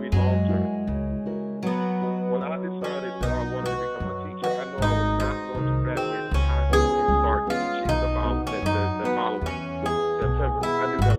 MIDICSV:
0, 0, Header, 1, 5, 480
1, 0, Start_track
1, 0, Key_signature, 5, "major"
1, 0, Tempo, 751880
1, 75, Time_signature, 2, 2, 24, 8
1, 1036, Tempo, 794702
1, 2476, Tempo, 768246
1, 4876, Tempo, 783290
1, 6907, End_track
2, 0, Start_track
2, 0, Title_t, "Nylon-string guitar"
2, 0, Program_c, 0, 24
2, 81, Note_on_c, 0, 54, 59
2, 311, Note_on_c, 0, 64, 49
2, 315, Note_on_c, 0, 66, 42
2, 321, Note_on_c, 0, 70, 50
2, 540, Note_off_c, 0, 54, 0
2, 560, Note_on_c, 0, 49, 69
2, 697, Note_off_c, 0, 64, 0
2, 700, Note_off_c, 0, 66, 0
2, 701, Note_off_c, 0, 70, 0
2, 801, Note_on_c, 0, 64, 42
2, 806, Note_on_c, 0, 66, 45
2, 810, Note_on_c, 0, 70, 51
2, 992, Note_off_c, 0, 64, 0
2, 995, Note_off_c, 0, 66, 0
2, 997, Note_off_c, 0, 70, 0
2, 1026, Note_off_c, 0, 49, 0
2, 1041, Note_on_c, 0, 59, 54
2, 1274, Note_on_c, 0, 66, 39
2, 1279, Note_on_c, 0, 71, 37
2, 1283, Note_on_c, 0, 75, 46
2, 1496, Note_off_c, 0, 59, 0
2, 1511, Note_on_c, 0, 54, 56
2, 1657, Note_off_c, 0, 66, 0
2, 1661, Note_off_c, 0, 71, 0
2, 1663, Note_off_c, 0, 75, 0
2, 1754, Note_on_c, 0, 66, 44
2, 1756, Note_on_c, 0, 71, 36
2, 1763, Note_on_c, 0, 75, 46
2, 1948, Note_off_c, 0, 66, 0
2, 1948, Note_off_c, 0, 71, 0
2, 1953, Note_off_c, 0, 75, 0
2, 1981, Note_off_c, 0, 54, 0
2, 2001, Note_on_c, 0, 59, 59
2, 2243, Note_on_c, 0, 66, 46
2, 2246, Note_on_c, 0, 71, 42
2, 2249, Note_on_c, 0, 75, 52
2, 2465, Note_off_c, 0, 59, 0
2, 2484, Note_on_c, 0, 54, 64
2, 2627, Note_off_c, 0, 66, 0
2, 2629, Note_off_c, 0, 71, 0
2, 2629, Note_off_c, 0, 75, 0
2, 2733, Note_on_c, 0, 66, 46
2, 2735, Note_on_c, 0, 71, 44
2, 2737, Note_on_c, 0, 75, 53
2, 2922, Note_off_c, 0, 66, 0
2, 2923, Note_off_c, 0, 71, 0
2, 2923, Note_off_c, 0, 75, 0
2, 2952, Note_off_c, 0, 54, 0
2, 2974, Note_on_c, 0, 56, 63
2, 3219, Note_on_c, 0, 66, 45
2, 3220, Note_on_c, 0, 68, 41
2, 3223, Note_on_c, 0, 72, 56
2, 3433, Note_off_c, 0, 56, 0
2, 3456, Note_on_c, 0, 51, 72
2, 3596, Note_off_c, 0, 66, 0
2, 3596, Note_off_c, 0, 68, 0
2, 3597, Note_off_c, 0, 72, 0
2, 3690, Note_on_c, 0, 66, 50
2, 3693, Note_on_c, 0, 68, 44
2, 3695, Note_on_c, 0, 72, 54
2, 3880, Note_off_c, 0, 66, 0
2, 3880, Note_off_c, 0, 68, 0
2, 3882, Note_off_c, 0, 72, 0
2, 3915, Note_off_c, 0, 51, 0
2, 3922, Note_on_c, 0, 49, 65
2, 4156, Note_on_c, 0, 59, 48
2, 4163, Note_on_c, 0, 61, 48
2, 4165, Note_on_c, 0, 65, 53
2, 4386, Note_off_c, 0, 49, 0
2, 4397, Note_on_c, 0, 56, 66
2, 4540, Note_off_c, 0, 59, 0
2, 4544, Note_off_c, 0, 61, 0
2, 4544, Note_off_c, 0, 65, 0
2, 4638, Note_on_c, 0, 59, 56
2, 4641, Note_on_c, 0, 61, 46
2, 4641, Note_on_c, 0, 65, 58
2, 4828, Note_off_c, 0, 59, 0
2, 4830, Note_off_c, 0, 61, 0
2, 4830, Note_off_c, 0, 65, 0
2, 4860, Note_off_c, 0, 56, 0
2, 4872, Note_on_c, 0, 47, 65
2, 5110, Note_on_c, 0, 59, 47
2, 5114, Note_on_c, 0, 63, 45
2, 5117, Note_on_c, 0, 66, 49
2, 5336, Note_off_c, 0, 47, 0
2, 5352, Note_on_c, 0, 54, 66
2, 5500, Note_off_c, 0, 59, 0
2, 5501, Note_off_c, 0, 63, 0
2, 5501, Note_off_c, 0, 66, 0
2, 5600, Note_on_c, 0, 59, 43
2, 5603, Note_on_c, 0, 63, 42
2, 5605, Note_on_c, 0, 66, 53
2, 5795, Note_off_c, 0, 59, 0
2, 5796, Note_off_c, 0, 63, 0
2, 5798, Note_off_c, 0, 66, 0
2, 5827, Note_off_c, 0, 54, 0
2, 5842, Note_on_c, 0, 52, 62
2, 6084, Note_on_c, 0, 59, 44
2, 6087, Note_on_c, 0, 64, 43
2, 6091, Note_on_c, 0, 68, 52
2, 6314, Note_off_c, 0, 52, 0
2, 6334, Note_on_c, 0, 47, 67
2, 6469, Note_off_c, 0, 59, 0
2, 6469, Note_off_c, 0, 64, 0
2, 6473, Note_off_c, 0, 68, 0
2, 6563, Note_on_c, 0, 59, 46
2, 6567, Note_on_c, 0, 64, 45
2, 6570, Note_on_c, 0, 68, 59
2, 6751, Note_off_c, 0, 59, 0
2, 6754, Note_off_c, 0, 64, 0
2, 6755, Note_off_c, 0, 68, 0
2, 6788, Note_off_c, 0, 47, 0
2, 6805, Note_on_c, 0, 56, 58
2, 6907, Note_off_c, 0, 56, 0
2, 6907, End_track
3, 0, Start_track
3, 0, Title_t, "Bouzouki"
3, 0, Program_c, 1, 25
3, 0, Note_on_c, 1, 64, 84
3, 1063, Note_on_c, 1, 59, 62
3, 1100, Note_off_c, 1, 64, 0
3, 1739, Note_off_c, 1, 59, 0
3, 1772, Note_on_c, 1, 61, 67
3, 2005, Note_on_c, 1, 63, 89
3, 2012, Note_off_c, 1, 61, 0
3, 2249, Note_off_c, 1, 63, 0
3, 2264, Note_on_c, 1, 66, 90
3, 2736, Note_off_c, 1, 66, 0
3, 2744, Note_on_c, 1, 66, 86
3, 2958, Note_off_c, 1, 66, 0
3, 2985, Note_on_c, 1, 63, 96
3, 3212, Note_off_c, 1, 63, 0
3, 3220, Note_on_c, 1, 63, 82
3, 3665, Note_off_c, 1, 63, 0
3, 3702, Note_on_c, 1, 60, 77
3, 3933, Note_off_c, 1, 60, 0
3, 3936, Note_on_c, 1, 61, 90
3, 4176, Note_off_c, 1, 61, 0
3, 4178, Note_on_c, 1, 68, 102
3, 4657, Note_off_c, 1, 68, 0
3, 4659, Note_on_c, 1, 65, 94
3, 4893, Note_off_c, 1, 65, 0
3, 4900, Note_on_c, 1, 63, 100
3, 5219, Note_off_c, 1, 63, 0
3, 5255, Note_on_c, 1, 61, 86
3, 5368, Note_off_c, 1, 61, 0
3, 5373, Note_on_c, 1, 63, 94
3, 5613, Note_on_c, 1, 59, 74
3, 5614, Note_off_c, 1, 63, 0
3, 5858, Note_off_c, 1, 59, 0
3, 5864, Note_on_c, 1, 61, 78
3, 6105, Note_off_c, 1, 61, 0
3, 6107, Note_on_c, 1, 68, 84
3, 6579, Note_off_c, 1, 68, 0
3, 6581, Note_on_c, 1, 64, 90
3, 6814, Note_off_c, 1, 64, 0
3, 6818, Note_on_c, 1, 66, 92
3, 6854, Note_off_c, 1, 66, 0
3, 6869, Note_on_c, 1, 66, 69
3, 6901, Note_off_c, 1, 66, 0
3, 6907, End_track
4, 0, Start_track
4, 0, Title_t, "Twelve-string acoustic guitar"
4, 0, Program_c, 2, 25
4, 0, Note_on_c, 2, 56, 85
4, 69, Note_off_c, 2, 56, 0
4, 77, Note_on_c, 2, 56, 94
4, 1038, Note_on_c, 2, 54, 68
4, 1064, Note_off_c, 2, 56, 0
4, 1727, Note_off_c, 2, 54, 0
4, 6907, End_track
5, 0, Start_track
5, 0, Title_t, "Upright bass"
5, 0, Program_c, 3, 32
5, 77, Note_on_c, 3, 42, 96
5, 386, Note_off_c, 3, 42, 0
5, 558, Note_on_c, 3, 37, 87
5, 713, Note_off_c, 3, 37, 0
5, 1993, Note_on_c, 3, 35, 85
5, 2307, Note_off_c, 3, 35, 0
5, 2473, Note_on_c, 3, 42, 79
5, 2633, Note_off_c, 3, 42, 0
5, 2959, Note_on_c, 3, 32, 88
5, 3272, Note_off_c, 3, 32, 0
5, 3439, Note_on_c, 3, 36, 81
5, 3595, Note_off_c, 3, 36, 0
5, 3917, Note_on_c, 3, 37, 100
5, 4230, Note_off_c, 3, 37, 0
5, 4397, Note_on_c, 3, 37, 83
5, 4553, Note_off_c, 3, 37, 0
5, 4878, Note_on_c, 3, 35, 100
5, 5187, Note_off_c, 3, 35, 0
5, 5351, Note_on_c, 3, 42, 80
5, 5510, Note_off_c, 3, 42, 0
5, 5835, Note_on_c, 3, 40, 82
5, 6153, Note_off_c, 3, 40, 0
5, 6327, Note_on_c, 3, 35, 90
5, 6482, Note_off_c, 3, 35, 0
5, 6798, Note_on_c, 3, 32, 100
5, 6907, Note_off_c, 3, 32, 0
5, 6907, End_track
0, 0, End_of_file